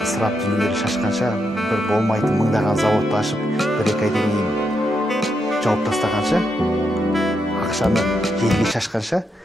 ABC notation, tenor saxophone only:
X:1
M:4/4
L:1/16
Q:1/4=110
K:Em
V:1 name="Tenor saxophone"
z4 A, A, z4 z A,3 z2 | z4 E z4 z D z3 B, z | z4 z B, B, z D D z F4 z | z4 E z4 z D z3 B, A, |]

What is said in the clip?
ысырап дүниелерді шашқанша бір болмайтын мыңдаған заводты ашып бір екі айдан кейін жауып тастағанша ақшаны желге шашқанша